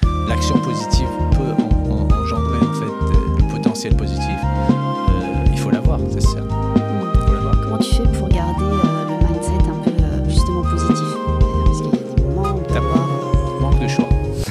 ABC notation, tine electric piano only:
X:1
M:4/4
L:1/16
Q:1/4=116
K:Eb
V:1 name="Tine electric piano"
[G,EFd]3 [G,EFd]2 [G,EFe]3 [G,EFd]3 [G,EFd]3 [G,EFB]2 | [A,CGB]3 [A,CGB]2 [A,CGB]3 [A,CGB]3 [G,A,CB]3 [A,_DFc]2- | [A,_DFc]3 [A,DFc]2 [A,DFc]3 [A,DFB]3 [A,DFc]3 [A,DFG]2 | [A,CGB]3 [A,CGB]2 [A,CGB]3 [A,CGB]3 [A,CGc]3 [A,CGc]2 |
[G,EFd]3 [G,EFd]2 [G,EFd]3 [G,EFB]3 [G,EFd]3 [G,EFd]2 | [A,B,Gc]3 [B,GAc]2 [A,B,Gc]3 [A,B,GB]3 [B,GAc]3 [C,FAc_d]2- | [C,FAc_d]3 [CFAc]2 [C,FAd]3 [C,FAd]3 [C,FAd]3 [CFAd]2 |]